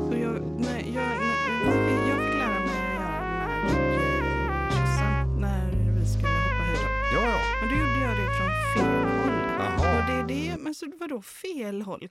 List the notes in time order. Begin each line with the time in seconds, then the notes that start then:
Already playing: D#2 F#3 C#4 D#4 F4 G#4
0.62 brush sweep, snare, hi-hat pedal
0.96 A#4
1.19 C#5
1.48 B4
1.60 G#1 G#3 C4, brush sweep
1.65 D#4 F#4
1.70 A#4 C5
1.97 C#5
2.19 D#5
2.47 C#5
2.66 brush sweep, snare, hi-hat pedal
2.73 C5
2.98 D#4
3.20 F#4
3.46 A#4
3.63 G3 C#4
3.67 C#2 D#4 F4, brush sweep, snare
3.73 C5
3.97 C#5
4.21 A#4
4.49 G4
4.70 C2, brush sweep, snare, hi-hat pedal
4.76 F4
4.97 C#4
5.72 G#1, brush sweep
6.25 C#5
6.52 B4
6.74 brush sweep, snare, hi-hat pedal
6.78 C5
7.03 C#5
7.25 A#4
7.42 snare
7.53 C5
7.75 A1, brush sweep
7.81 C#5
8.06 B4
8.28 C#5
8.48 D#5
8.64 C#5
8.76 G3 B3 C#4 F#5, brush sweep, snare, hi-hat pedal
8.81 A4 B4
9.04 G4
9.28 E4
9.47 muted upright bass stroke
9.58 F#4
9.77 E2, brush sweep, snare
9.83 G4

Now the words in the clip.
och jag, Mm. nej, jag, vi fick, jag fick lära mig att göra den här ryggtjossan när vi skulle hoppa höjdhopp. Ja, ja, Men då gjorde jag det från fel håll. aha. Och det är det, men så vadå fel håll?